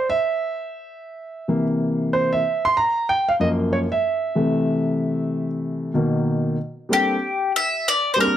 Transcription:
0.10 1.64 E5 loud
1.48 2.40 C3 medium
1.48 2.40 E3 medium
1.48 2.40 A#3 medium
2.13 2.31 C5 medium
2.33 2.65 E5 loud
2.65 2.77 C6 loud
2.77 3.09 A#5 loud
3.09 3.28 G5 loud
3.29 3.34 F5 loud
3.40 3.85 F#2 medium
3.40 3.85 F3 medium
3.40 3.85 A#3 medium
3.40 3.48 D#5 loud
3.73 3.78 C#5 medium
3.92 5.47 E5 loud
4.35 5.91 C3 medium
4.35 5.91 E3 medium
4.35 5.91 A3 medium
5.94 6.55 B2 medium
5.94 6.55 D#3 medium
5.94 6.55 A#3 medium
6.89 7.14 G3 medium
6.89 7.15 A#3 medium
6.89 7.15 C4 medium
6.89 7.15 D4 medium
6.89 7.51 G4 medium
6.89 7.15 A4 medium
7.56 7.88 E5 loud
7.88 8.13 D5 loud
8.14 8.36 G3 medium
8.14 8.36 A#3 medium
8.14 8.36 C4 medium
8.14 8.18 C5 medium
8.19 8.36 D4 medium
8.19 8.26 G#4 medium
8.19 8.36 A#4 medium
8.26 8.36 A#4 medium

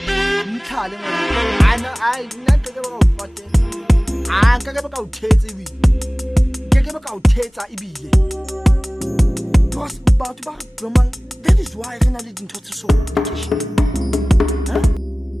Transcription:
1.60 kick loud
1.60 closed hi-hat medium
1.78 closed hi-hat medium
1.96 closed hi-hat medium
2.13 closed hi-hat medium
2.31 closed hi-hat medium
2.48 kick loud
2.48 closed hi-hat medium
2.66 closed hi-hat medium
2.84 closed hi-hat medium
3.01 kick loud
3.01 closed hi-hat medium
3.19 closed hi-hat medium
3.37 closed hi-hat medium
3.54 kick medium
3.54 closed hi-hat medium
3.72 closed hi-hat medium
3.90 kick loud
3.90 closed hi-hat medium
4.08 closed hi-hat medium
4.25 closed hi-hat medium
4.43 kick loud
4.43 closed hi-hat medium
4.60 closed hi-hat medium
4.78 closed hi-hat medium
4.96 closed hi-hat medium
5.13 closed hi-hat medium
5.31 kick loud
5.31 closed hi-hat medium
5.49 closed hi-hat medium
5.66 closed hi-hat medium
5.84 kick loud
5.84 closed hi-hat medium
6.02 closed hi-hat medium
6.19 closed hi-hat medium
6.37 kick medium
6.37 closed hi-hat medium
6.54 closed hi-hat medium
6.72 kick loud
6.72 closed hi-hat medium
6.90 closed hi-hat medium
7.07 closed hi-hat medium
7.25 kick loud
7.25 closed hi-hat medium
7.42 closed hi-hat medium
7.60 closed hi-hat medium
7.78 closed hi-hat medium
7.95 closed hi-hat medium
8.13 kick loud
8.13 closed hi-hat medium
8.31 closed hi-hat medium
8.49 closed hi-hat medium
8.66 kick loud
8.66 closed hi-hat medium
8.84 closed hi-hat medium
9.02 closed hi-hat medium
9.19 kick medium
9.19 closed hi-hat medium
9.37 closed hi-hat medium
9.54 kick loud
9.54 closed hi-hat medium
9.72 closed hi-hat medium
9.90 closed hi-hat medium
10.07 kick loud
10.07 closed hi-hat medium
10.25 closed hi-hat medium
10.43 closed hi-hat medium
10.60 closed hi-hat medium
10.78 closed hi-hat medium
10.96 kick loud
10.96 closed hi-hat medium
11.13 closed hi-hat medium
11.31 closed hi-hat medium
11.48 kick loud
11.48 closed hi-hat medium
11.66 closed hi-hat medium
11.84 closed hi-hat medium
12.01 kick medium
12.01 closed hi-hat medium
12.19 closed hi-hat medium
12.37 closed hi-hat medium
12.55 closed hi-hat medium
12.72 closed hi-hat medium
12.89 kick loud
12.89 closed hi-hat medium
12.89 high bongo soft
13.07 closed hi-hat medium
13.17 high bongo medium
13.25 closed hi-hat medium
13.43 closed hi-hat medium
13.52 high bongo medium
13.60 closed hi-hat medium
13.78 kick loud
13.78 closed hi-hat medium
13.78 high bongo medium
13.96 closed hi-hat medium
14.13 closed hi-hat medium
14.13 high bongo soft
14.31 kick loud
14.31 closed hi-hat medium
14.40 high bongo medium
14.48 closed hi-hat medium
14.66 closed hi-hat medium
14.75 high bongo soft
14.84 kick medium
14.84 closed hi-hat medium

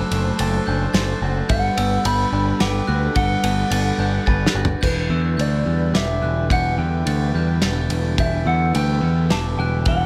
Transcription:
0.00 1.46 D3 medium
0.00 1.50 F#3 medium
0.00 0.10 A3 medium
0.00 1.46 A3 medium
0.00 0.66 D4 medium
0.00 0.97 F#4 medium
0.00 4.79 A4 medium
0.00 0.67 C5 medium
0.00 1.46 C5 medium
0.00 0.91 A5 medium
0.00 0.39 F#6 medium
0.11 0.30 F#1 medium
0.11 0.38 A3 medium
0.11 ride medium
0.39 0.58 F#1 medium
0.39 1.50 A3 medium
0.39 0.67 A6 medium
0.39 ride medium
0.67 0.86 F#1 medium
0.67 2.32 D4 medium
0.67 0.94 G6 medium
0.94 1.13 F#1 medium
0.94 1.50 C5 medium
0.94 1.49 A6 medium
0.94 snare medium
0.94 ride medium
1.22 1.41 F#1 medium
1.22 1.53 F#4 medium
1.49 1.69 G1 medium
1.49 4.78 D3 medium
1.49 4.80 G3 medium
1.49 2.91 G3 medium
1.49 4.79 B4 medium
1.49 2.07 F#5 medium
1.49 1.77 G6 medium
1.49 kick medium
1.49 ride medium
1.77 1.97 G1 medium
1.77 2.05 B3 medium
1.77 2.05 E6 medium
1.77 ride medium
2.05 2.24 G1 medium
2.05 3.43 B3 medium
2.05 2.63 B5 medium
2.05 2.61 G6 medium
2.05 ride medium
2.32 2.52 G1 medium
2.32 3.72 D4 medium
2.60 2.80 G1 medium
2.60 3.99 B4 medium
2.60 3.16 G5 medium
2.60 2.88 D6 medium
2.60 snare medium
2.60 ride medium
2.87 3.08 D2 medium
2.87 4.27 F#4 medium
2.87 3.16 F#6 medium
3.15 3.35 G1 medium
3.15 4.55 G3 medium
3.15 4.23 F#5 medium
3.15 3.71 G7 medium
3.15 kick medium
3.15 ride medium
3.44 3.63 G1 medium
3.44 3.71 B3 medium
3.44 ride medium
3.70 3.90 G1 medium
3.70 4.83 B3 medium
3.70 3.99 A6 medium
3.70 ride medium
3.98 4.18 G1 medium
3.98 4.83 D4 medium
3.98 4.27 G6 medium
4.26 4.46 G1 medium
4.26 4.83 B4 medium
4.26 4.83 A6 medium
4.26 kick medium
4.46 snare medium
4.54 4.74 G1 medium
4.54 4.83 F#4 medium
4.65 floor tom loud
4.79 5.09 E1 medium
4.79 10.05 D3 medium
4.79 6.25 E3 medium
4.79 10.05 G3 soft
4.79 10.05 E4 medium
4.79 10.05 B4 medium
4.79 5.10 G6 medium
4.79 kick medium
4.79 crash medium
4.84 5.41 B4 medium
5.10 5.36 E2 medium
5.10 5.37 D3 medium
5.10 5.38 E6 medium
5.37 5.64 D2 medium
5.37 6.21 D3 medium
5.37 5.92 D5 medium
5.37 5.94 G6 medium
5.37 ride soft
5.66 5.92 E2 medium
5.66 7.35 G3 soft
5.94 6.20 E1 medium
5.94 7.62 B3 medium
5.94 6.52 E5 medium
5.94 6.22 D6 medium
5.94 snare medium
5.94 ride soft
6.22 6.48 E1 medium
6.22 6.77 D3 medium
6.22 6.50 F#6 medium
6.50 6.76 E1 medium
6.50 7.94 E3 medium
6.50 6.77 F#5 medium
6.50 7.07 G6 medium
6.50 kick medium
6.50 ride soft
6.78 7.04 E2 medium
6.78 7.05 D3 medium
6.78 7.86 G5 medium
7.06 7.32 D2 medium
7.06 7.90 D3 medium
7.06 7.34 A6 medium
7.06 ride medium
7.34 7.60 E2 medium
7.34 9.01 G3 soft
7.34 7.63 G6 medium
7.62 7.88 E1 medium
7.62 9.29 B3 medium
7.62 8.18 A6 medium
7.62 snare medium
7.62 ride medium
7.90 8.16 E1 medium
7.90 8.45 D3 medium
7.90 ride medium
8.18 8.44 E1 medium
8.18 9.58 E3 medium
8.18 8.48 E5 medium
8.18 8.46 G6 medium
8.18 kick medium
8.18 ride soft
8.46 8.72 E2 medium
8.46 8.73 D3 medium
8.46 8.75 F#5 medium
8.46 8.74 E6 medium
8.74 9.00 D2 medium
8.74 9.57 D3 medium
8.74 9.27 G5 medium
8.74 9.30 G6 medium
8.74 ride medium
9.02 9.28 E2 medium
9.02 10.05 G3 medium
9.29 9.56 E1 medium
9.29 10.05 B3 medium
9.29 9.58 A5 medium
9.29 9.58 D6 medium
9.29 snare medium
9.29 ride medium
9.57 9.83 E1 medium
9.57 10.05 D3 medium
9.57 9.84 G5 medium
9.57 9.87 F#6 medium
9.85 10.05 E1 medium
9.85 10.05 E3 medium
9.85 10.05 F#5 medium
9.85 10.05 G7 medium
9.85 kick medium
9.85 ride soft

